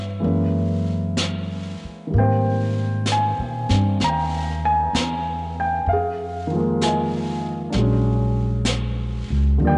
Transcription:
Already playing: G2 E3 B3 E4 G#4 B4 C#5 E5
0.20 E3 G#3 A#3, brush sweep
0.24 F#2 C#4
1.17 brush sweep, snare, hi-hat pedal
1.84 muted upright bass stroke
2.07 D#3 G3
2.12 G#2 A#3, brush sweep
2.18 C4 C5 G5
3.06 brush sweep, snare, hi-hat pedal
3.12 G#5
3.39 A#2
3.69 G2 C4 D4, snare
4.00 D#2, brush sweep, snare
4.04 A#5
4.09 G5
4.65 G#5
4.93 E2, brush sweep, snare, hi-hat pedal
5.60 G5
5.86 F2 F5, brush sweep
5.93 G#4
6.47 D#3 F3
6.55 G#3 A#3
6.81 G#5, brush sweep, snare, hi-hat pedal
6.86 D#5
7.70 D4, brush sweep, snare
7.74 A#1 F#3 G#3
7.82 C#4
8.65 brush sweep, snare, hi-hat pedal
9.30 C#2
9.57 D#2 D3 F3, brush sweep
9.62 G3 A#3 D5
9.67 G5

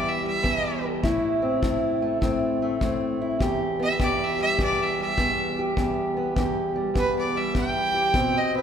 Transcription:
Already playing: E2 G3 B3 G4
0.08 E5
0.24 G3 E5
0.42 E2 B3, kick
0.81 G4
1.03 A2 E4, kick
1.42 C4
1.62 A2 E4, kick
2.02 A3
2.21 A2 C4, kick
2.62 A3
2.81 A2 C4, kick
3.22 E4
3.39 E2 G4, kick
3.80 B3 E5
3.99 E2 G4 D5, kick
4.23 E5
4.39 G3 E5
4.59 E2 B3, kick
4.63 D5
4.83 E5
4.99 G3 E5
5.17 E2 B3, kick
5.59 G4
5.77 E2 G4, kick
6.17 B3
6.36 E2 G4, kick
6.76 G3
6.94 E2 B3, kick
6.99 B4
7.19 D5
7.35 G3 E5
7.54 E2 B3 G5, kick
7.94 G4
8.14 B2 C4, kick
8.37 D#5
8.55 C4 B4

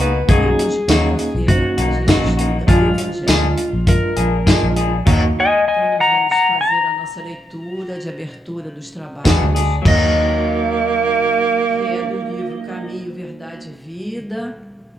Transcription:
Already playing: C#2 A#3 D#4 G#4
0.00 A#3 B3 D#4 F#4
0.28 B1 F#3 A#3 C#4 D#4 F#4 G#4, kick, closed hi-hat
0.59 closed hi-hat
0.88 D#2 F#3 A#3 C#4 D#4 F#4, snare, closed hi-hat, tambourine
1.19 closed hi-hat
1.35 B1
1.47 A#3 C#4 D#4 F#4, kick, closed hi-hat
1.78 B1 A#3 D#4 F#4, closed hi-hat
2.07 F#3 A#3 C#4 D#4 F#4, kick, snare, closed hi-hat, tambourine
2.24 A#1, snare
2.37 A#3 D#4 F#4, closed hi-hat
2.66 A#1 F3 G#3 A#3 D4 F4 G#4, kick, closed hi-hat
2.98 closed hi-hat
3.26 D2 F3 G#3 A#3 D4 F4 G#4, snare, closed hi-hat, tambourine
3.57 closed hi-hat
3.73 A#1
3.87 G#3 D4 F4 A#4, kick, closed hi-hat
4.16 A#1 A#3 D4 G#4, closed hi-hat
4.46 F3 G#3 A#3 D4 F4 G#4, kick, snare, closed hi-hat, tambourine
4.63 A#1
4.76 A#3 D4 G#4, closed hi-hat
5.06 D#2 F#3 A#3 D#4 F#4, kick, closed hi-hat, crash
5.40 D#5 G#5
5.68 D#5 G#5
6.00 F#5 A#5
6.31 F#5 A#5
6.61 A#5
9.24 E2 G#3 B3 D4 F#4 G#4, kick, snare, closed hi-hat, tambourine
9.42 D2
9.55 D4 G#4, closed hi-hat
9.82 D#2 F#3 A#3 D#4, kick, crash
9.88 A#3 F#4 D#5
9.95 D#4

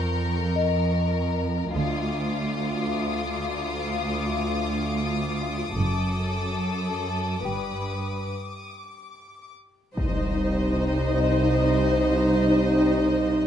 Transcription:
Already playing: F2 A#4 F5 C#6 G6
0.56 D#5
1.74 D2 F4 D6 D#6
5.77 F#1 F#2 A4
7.44 G1 G2 G4 B4 G5
9.97 C2 G3 D#4 C5 D#5, impact
11.20 D#4 D#5

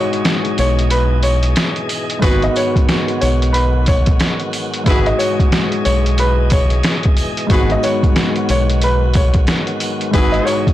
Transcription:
Already playing: G#2 B2 E3 G#3 D#4 F#4 G#4 C#5 D#5
0.13 closed hi-hat
0.25 snare, closed hi-hat, sleigh bells
0.45 closed hi-hat
0.58 B1 C#5, closed hi-hat, sleigh bells
0.79 closed hi-hat
0.90 B4, closed hi-hat, sleigh bells
1.23 C#5, closed hi-hat, sleigh bells
1.43 closed hi-hat
1.56 snare, closed hi-hat, sleigh bells
1.76 closed hi-hat
1.89 closed hi-hat, sleigh bells
2.10 closed hi-hat
2.19 G#1 G#2 D#3 F#3 G#3 B3 F#4 G#4 B4, kick, closed hi-hat
2.23 B3 F#4, sleigh bells
2.42 D#5, closed hi-hat
2.56 C#5, closed hi-hat, sleigh bells
2.76 kick, closed hi-hat
2.88 snare, closed hi-hat, sleigh bells
3.08 closed hi-hat
3.21 B1 C#5, closed hi-hat, sleigh bells
3.42 closed hi-hat
3.53 B4, closed hi-hat, sleigh bells
3.86 C#5, kick, closed hi-hat, sleigh bells
4.06 kick, closed hi-hat
4.20 snare, closed hi-hat, sleigh bells
4.40 closed hi-hat
4.53 closed hi-hat, sleigh bells
4.74 closed hi-hat
4.84 G#1 G#2 B2 E3 G#3 E4 G#4 B4 D#5, kick, closed hi-hat, sleigh bells
4.88 D#4 F#4
5.06 D#5, closed hi-hat
5.18 C#5, closed hi-hat, sleigh bells
5.40 kick, closed hi-hat
5.52 snare, closed hi-hat, sleigh bells
5.72 closed hi-hat
5.85 B1 C#5, closed hi-hat, sleigh bells
6.06 closed hi-hat
6.18 B4, closed hi-hat, sleigh bells
6.50 C#5, kick, closed hi-hat, sleigh bells
6.70 closed hi-hat
6.83 snare, closed hi-hat, sleigh bells
7.03 kick, closed hi-hat
7.17 closed hi-hat, sleigh bells
7.37 closed hi-hat
7.47 G#1 G#2 D#3 F#3 G#3 B3 F#4 G#4 B4, kick, closed hi-hat, sleigh bells
7.51 B3 F#4
7.70 D#5, closed hi-hat
7.83 C#5, closed hi-hat, sleigh bells
8.03 kick, closed hi-hat
8.16 snare, closed hi-hat, sleigh bells
8.36 closed hi-hat
8.49 B1 C#5, closed hi-hat, sleigh bells
8.69 closed hi-hat
8.81 B4, closed hi-hat, sleigh bells
9.14 C#5, kick, closed hi-hat, sleigh bells
9.34 kick, closed hi-hat
9.47 snare, closed hi-hat, sleigh bells
9.67 closed hi-hat
9.80 closed hi-hat, sleigh bells
10.01 closed hi-hat
10.11 G#1 G#2 B2 E3 G#3 E4 G#4 B4 D#5, kick, closed hi-hat, sleigh bells
10.15 D#4 F#4
10.32 D#5, closed hi-hat
10.45 C#5, closed hi-hat, sleigh bells
10.67 kick, closed hi-hat

